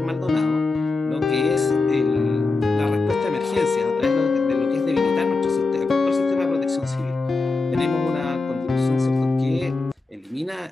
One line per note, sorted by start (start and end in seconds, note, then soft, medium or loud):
0.00 0.29 C3 medium
0.00 0.28 D#4 soft
0.00 3.05 A#4 soft
0.28 0.74 D#3 medium
0.28 1.69 D#4 medium
0.75 3.09 D#3 soft
1.21 2.63 C3 medium
1.21 2.62 G4 medium
1.70 3.05 D#4 soft
2.15 2.63 A#2 medium
2.62 3.10 G#2 medium
2.62 3.10 G#4 medium
3.10 4.96 G3 medium
3.10 3.55 A#4 loud
3.56 4.03 A#4 medium
4.03 5.89 C#4 medium
4.03 4.96 C5 medium
4.51 5.43 G4 soft
4.96 6.77 G3 medium
4.96 5.90 A#4 loud
5.44 6.36 G4 soft
5.90 6.77 C#4 medium
5.90 6.83 C#5 loud
6.38 6.78 G4 soft
6.82 7.75 C3 medium
6.82 8.22 C4 soft
7.29 7.76 F4 soft
7.75 8.62 F3 medium
7.75 8.69 F4 medium
8.23 9.64 C4 soft
8.69 9.61 C3 medium
8.69 9.92 G4 medium
9.61 9.92 C#3 medium